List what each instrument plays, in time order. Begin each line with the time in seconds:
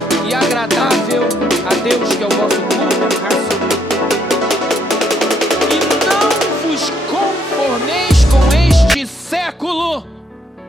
Already playing: analog synth pad E3 D4 G#4
0.10 supersaw synth G#3 D4 E4 B4 D5, synth pluck B3 D4 E4 G#4 D5, snare, closed hi-hat
0.31 closed hi-hat
0.40 supersaw synth G#3 D4 E4 B4 D5, synth pluck B3 D4 E4 G#4 D5, snare
0.51 closed hi-hat
0.71 supersaw synth G#3 D4 E4 B4 D5, snare, closed hi-hat
0.80 synth pluck B3 D4 E4 G#4 D5
0.91 supersaw synth G#3 D4 E4 B4 E5, snare, closed hi-hat
1.10 synth pluck B3 D4 E4 G#4 D5, closed hi-hat
1.21 supersaw synth G#3 D4 E4 B4 D5
1.31 closed hi-hat
1.40 supersaw synth A3 C#4 F#4 B4 E5, synth pluck B3 D4 E4 G#4 D5
1.51 analog synth pad F#3 B3 C#4 A4, snare, closed hi-hat
1.56 closed hi-hat
1.69 supersaw synth A3 C#4 F#4 B4 E5, synth pluck B3 E4 F#4 A4 C#5, snare, closed hi-hat, riser
1.91 snare, closed hi-hat
2.00 supersaw synth A3 C#4 F#4 B4 E5, synth pluck B3 E4 F#4 A4 C#5
2.11 snare, closed hi-hat
2.31 supersaw synth A3 C#4 F#4 B4 E5, snare, closed hi-hat
2.40 synth pluck B3 E4 F#4 A4 C#5
2.51 supersaw synth A3 C#4 F#4 B4 F#5, snare, closed hi-hat
2.69 synth pluck B3 E4 F#4 A4 C#5, snare, closed hi-hat
2.81 supersaw synth A3 C#4 F#4 B4 E5
2.91 snare, closed hi-hat
3.00 supersaw synth A3 C#4 F#4 B4 E5, synth pluck B3 E4 F#4 A4 C#5
3.11 snare, closed hi-hat
3.16 closed hi-hat
3.30 supersaw synth A3 C#4 F#4 B4 E5, synth pluck B3 E4 F#4 A4 C#5, snare, closed hi-hat
3.51 snare, closed hi-hat
3.60 supersaw synth A3 C#4 F#4 B4 E5, synth pluck B3 E4 F#4 A4 C#5
3.71 snare, closed hi-hat
3.91 supersaw synth A3 C#4 F#4 B4 E5, snare, closed hi-hat
4.00 synth pluck B3 E4 F#4 A4 C#5
4.11 supersaw synth A3 C#4 F#4 B4 F#5, snare, closed hi-hat
4.30 synth pluck B3 E4 F#4 A4 C#5, snare, closed hi-hat
4.41 supersaw synth A3 C#4 F#4 B4 E5
4.51 snare, closed hi-hat
4.60 supersaw synth A3 C#4 F#4 B4 E5, synth pluck B3 E4 F#4 A4 C#5
4.71 snare, closed hi-hat
4.76 closed hi-hat
4.90 supersaw synth A3 D4 F#4 C#5 E5, synth pluck C#4 E4 F#4 A4 D5, analog synth pad D4 E4 C#5, snare, closed hi-hat
5.01 snare
5.11 snare, closed hi-hat
5.20 supersaw synth A3 D4 F#4 C#5 E5, synth pluck C#4 E4 F#4 A4 D5, snare
5.31 snare, closed hi-hat
5.41 snare
5.50 supersaw synth A3 D4 F#4 C#5 E5, snare, closed hi-hat
5.60 synth pluck C#4 E4 F#4 A4 D5, snare
5.71 supersaw synth A3 D4 F#4 C#5 F#5, snare, closed hi-hat
5.81 snare
5.89 synth pluck C#4 E4 F#4 A4 D5, snare, closed hi-hat
6.01 supersaw synth A3 D4 F#4 C#5 E5, snare
6.11 snare, closed hi-hat
6.20 supersaw synth A3 D4 F#4 C#5 E5, synth pluck C#4 E4 F#4 A4 D5, snare
6.31 snare, closed hi-hat
6.36 closed hi-hat
6.41 snare
6.49 synth pluck C#4 E4 F#4 A4 D5
6.80 synth pluck C#4 E4 F#4 A4 D5
7.20 synth pluck C#4 E4 F#4 A4 D5
7.50 synth pluck C#4 E4 F#4 A4 D5
7.80 synth pluck C#4 E4 F#4 A4 D5
8.11 detuned saw bass B1, analog synth pad A3 C#4 D4, supersaw synth A3 D4 F#4 B4 C#5, kick, closed hi-hat, crash, impact
8.31 closed hi-hat
8.41 supersaw synth A3 D4 F#4 B4 C#5
8.51 closed hi-hat
8.71 supersaw synth A3 D4 F#4 B4 C#5, marimba E5, kick, closed hi-hat
8.91 supersaw synth A3 D4 F#4 B4 D5, clap, closed hi-hat